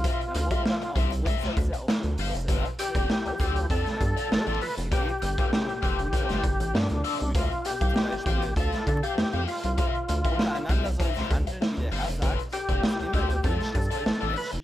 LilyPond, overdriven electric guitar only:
\new Staff \with { instrumentName = "Overdriven electric guitar" } { \time 4/4 \key d \dorian \tempo 4 = 98 <f' c'' e''>16 r8 <f' c'' e''>16 r8 <f' c'' e''>16 r16 <f' c'' e''>8 r4 <f' c'' f''>16 r16 | <f' a' b'>16 r8 <f' a' d''>16 r8 <f' a' d''>16 r16 <f' a' d''>16 r8 <f' a' d''>16 r16 <f' a' d''>16 r8 | <f' a' b'>16 r8 <f' a' b'>16 r8 <f' a' b'>16 r16 <f' a' b'>8 r4 <f' a' d''>16 r16 | <f' c'' e''>16 r8 <f' c'' f''>16 r8 <f' c'' f''>16 r16 <f' c'' f''>16 r8 <f' c'' f''>16 r16 <f' c'' f''>16 r8 |
<f' c'' e''>16 r8 <f' c'' e''>16 r8 <f' c'' e''>16 r16 <f' c'' e''>8 r4 <f' c'' f''>16 r16 | <f' a' b'>16 r8 <f' a' d''>16 r8 <f' a' d''>16 r16 <f' a' d''>16 r8 <f' a' d''>16 r16 <f' a' d''>16 r8 | }